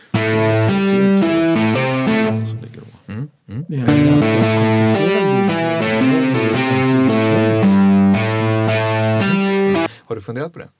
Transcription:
overdriven electric guitar
0.14 A2 A3
0.69 G3 G4
1.22 E3 E4
1.56 A2 A3
1.75 C3 C4
2.07 A2 A3
2.28 A2
3.88 D3 D4
4.22 A2 A3
4.42 A2 A3
4.95 G3 G4
5.48 E3 E4
5.81 A2 A3
6.01 C3 C4
6.35 A2 A3
6.54 C3 C4
7.08 A2 A3
7.63 G2 G3
8.14 A2 A3
8.68 A2 A3
9.20 G3 G4
9.74 E3 E4

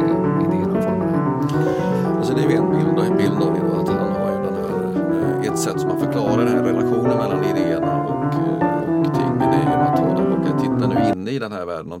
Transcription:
grand piano
Already playing: E4
0.00 E3 A4
0.11 F#3
0.24 D3
0.36 E3
0.49 F#3
0.62 G3
0.75 A3
0.88 F#3
1.01 E3
1.13 D3
1.26 C3
1.40 D3
1.53 D#3 F#4 B4
1.66 C5
1.79 F#3 B4
1.92 A4
2.05 E3 G4
2.18 F#4
2.26 G4
2.32 D#3 F#4
2.43 E3 G4
2.52 F#4
2.59 F#3 G4
2.67 F#4
2.71 D#3
2.75 G4
2.83 E3 F#4
2.97 F#3
3.10 G3 E4
3.23 D3
3.37 E3 G4
3.49 F#3
3.61 E3 A4
3.75 F#3
3.88 G3 G4 B4
4.02 C5
4.15 D5
4.28 C5
4.42 B4
4.56 A4
4.69 F#3 F#4 A#4
4.95 E3 D4
5.09 E4
5.22 C#3 F#4
5.48 E3 G4
5.74 D3 F#4
5.87 E4
6.00 C#3 D4
6.13 C#4
6.26 B2 E4 B4
6.39 F#4
6.53 D4
6.66 E4
6.79 F#4
6.92 G4
7.05 C3 A4 D5
7.18 G4
7.31 D3 F#4
7.44 E4
7.57 E3 D4
7.69 E4
7.82 D3 F4 F5
8.09 C3
8.21 D3
8.35 E3
8.61 F3 D4 A5
8.87 E3 E4
9.01 D3
9.14 C3 F4
9.27 B2
9.40 C3 E4 G5
9.52 D3
9.66 C3 D4 F#5
9.80 D3
9.93 E3 C4 E5
10.06 F#3
10.19 G3
10.32 E3
10.45 D3
10.58 C3
10.71 B2
10.83 C3
10.96 A2 D4 F5

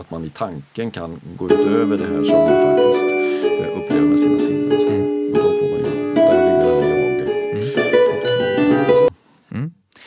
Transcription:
steel-string acoustic guitar
1.49 E2 G#3 D4 G#4
1.97 E2 D4
2.28 E4
2.46 E2 F#4
2.77 B4
2.93 E2 D5
3.42 E2 G#4
3.90 E2 D4
4.22 G#4
4.38 E2 D4
4.70 G#4
4.87 E2
5.35 E2 G#4
5.84 E2 D4
6.16 E4
6.31 E2 F#4
6.64 B4
6.79 E2 D5
7.26 E2 G#4
7.75 E2 D5
7.93 B4
8.06 G#4 D5
8.23 B2 B4
8.40 G4
8.57 D4
8.69 C#3 G4
8.88 B4
9.01 D#3

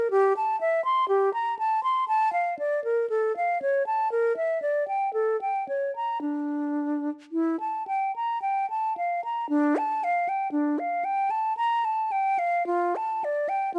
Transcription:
flute
0.11 G4
0.37 A5
0.61 E5
0.85 C6
1.08 G4
1.34 A#5
1.59 A5
1.83 C6
2.08 A5
2.33 F5
2.59 D5
2.84 A#4
3.10 A4
3.37 F5
3.62 C#5
3.87 A5
4.12 A#4
4.37 E5
4.62 D5
4.88 G5
5.14 A4
5.41 G5
5.69 C#5
5.96 A#5
6.21 D4
7.32 E4
7.60 A5
7.88 G5
8.16 A#5
8.42 G5
8.70 A5
8.97 F5
9.24 A#5
9.49 D4
9.77 A5
10.04 F5
10.29 G5
10.52 D4
10.79 F5
11.05 G5
11.31 A5
11.57 A#5
11.85 A5
12.12 G5
12.39 F5
12.67 F4
12.96 A5
13.24 D5
13.49 G5
13.74 F4

